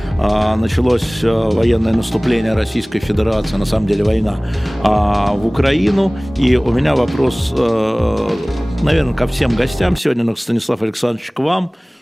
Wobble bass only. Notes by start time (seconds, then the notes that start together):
0.11 D#1
1.51 F2
3.33 D#1
4.05 A#1
4.66 A#1
4.96 G#1
6.36 A#1
8.48 A#1
8.90 F1
9.51 F1
9.81 D#1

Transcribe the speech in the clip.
а, началось а, военное наступление Российской Федерации, на самом деле война, в Украину. И у меня вопрос, наверное, ко всем гостям сегодня, Станислав Александрович, к вам–